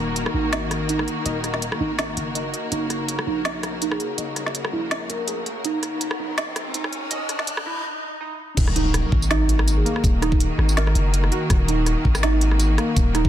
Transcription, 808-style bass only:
Already playing: D#1
0.34 G#1
1.25 D#1
1.80 G#1
2.17 F#1
2.72 F#1
3.27 A#1
4.18 F#1
4.73 A#1
5.10 A#1
5.64 F#1
6.19 A#1
7.11 F#1
7.66 A#1
8.57 D#1
9.12 G#1
10.04 D#1
10.58 G#1
10.95 F#1
11.50 D#1
12.05 G#1
12.96 D#1

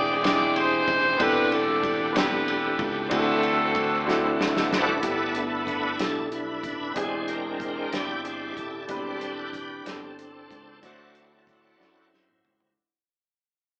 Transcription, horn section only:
Already playing: G4 G#4 D5
0.25 D5
0.57 G4 G#4 C5
1.21 D4 G4 B4
1.53 G4 A4 D5
2.17 D4 G4 B4
3.13 C4 F#4 A4

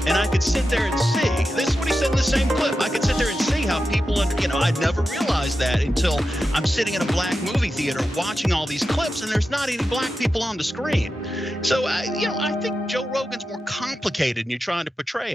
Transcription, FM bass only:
Already playing: C2
0.47 A#1
0.55 A#1
1.00 A#2
1.23 D#2
1.37 D#2
1.68 C2
2.27 G1
2.36 C2
3.03 F1
3.18 F1
3.49 C2
4.08 A#1
4.16 A#1
4.61 A#2
4.84 D#2
4.98 D#2
5.29 C2
5.88 G1
5.97 C2
6.42 G1

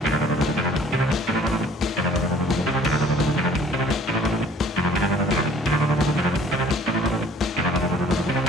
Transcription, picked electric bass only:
0.07 D1
0.58 F1
0.76 D1
0.94 C2
1.12 muted picked electric bass stroke
1.31 A1
1.65 muted picked electric bass stroke
1.99 F1
2.68 C2
2.85 D1
3.38 F1
3.56 D1
3.72 C2
3.91 muted picked electric bass stroke
4.09 A1
4.43 muted picked electric bass stroke
4.78 F1
4.95 G1
5.31 D1
5.46 D1
5.66 D1
6.17 F1
6.36 D1
6.52 C2
6.71 muted picked electric bass stroke
6.88 A1
7.23 muted picked electric bass stroke
7.57 F1
8.28 C2

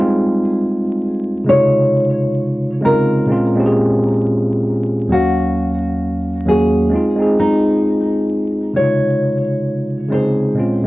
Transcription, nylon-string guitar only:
Already playing: G#4
1.49 C#5
2.85 A#4
5.12 F#4
6.48 G#4
7.40 D#4
8.76 C#5
10.12 C5

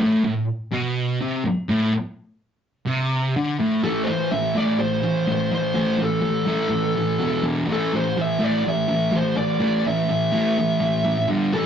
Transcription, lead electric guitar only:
3.84 A4
4.04 C5
4.31 E5
4.57 D5
4.80 C5
5.32 C5
5.54 C5
6.03 A4
7.72 A4
7.95 C5
8.21 E5
8.44 D5
8.69 E5
9.16 C5
9.37 D5
9.87 E5
11.53 A4

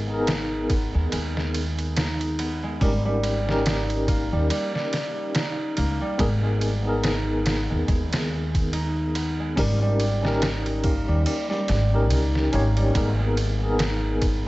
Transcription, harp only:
Already playing: G#3
0.28 D#4
0.70 B3
0.94 G#3
1.12 G#3
1.36 G#3
1.96 D#4
2.39 B3
2.63 G#3
2.81 G3
3.05 G3
3.66 D#4
4.08 A#3
4.32 G3
4.51 G3
4.75 G3
5.35 D#4
5.77 A#3
6.01 G3
6.19 G#3
6.44 G#3
7.04 D#4
7.45 B3
7.70 G#3
7.88 G#3
8.12 G#3
8.73 D#4
9.15 B3
9.40 G#3
9.57 G3
9.82 G3
10.42 D#4
10.84 A#3
11.08 G3
11.26 G3
11.50 G3
12.10 D#4
12.53 A#3
12.77 G3
12.95 G#3
13.19 G#3
13.80 D#4
14.22 B3

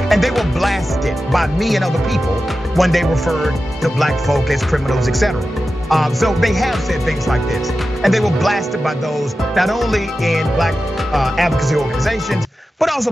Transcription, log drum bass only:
0.10 B1
0.37 D2
0.63 B1
0.79 A1
0.90 C2
1.32 C2
1.70 C3
2.23 C2
2.65 C2
2.76 B1
3.02 C2
3.44 C2
3.82 C3
4.35 C2
4.62 E2
4.88 B1
5.03 A1
5.15 B1
5.57 B1
5.94 B2
6.47 B1
6.89 B1
7.00 A1
7.27 B1
7.69 B1
8.07 B2
9.40 A1
9.81 A1
10.19 A2
10.72 A1
11.14 A1
11.25 G1
11.52 A1
11.94 A1
12.31 A2

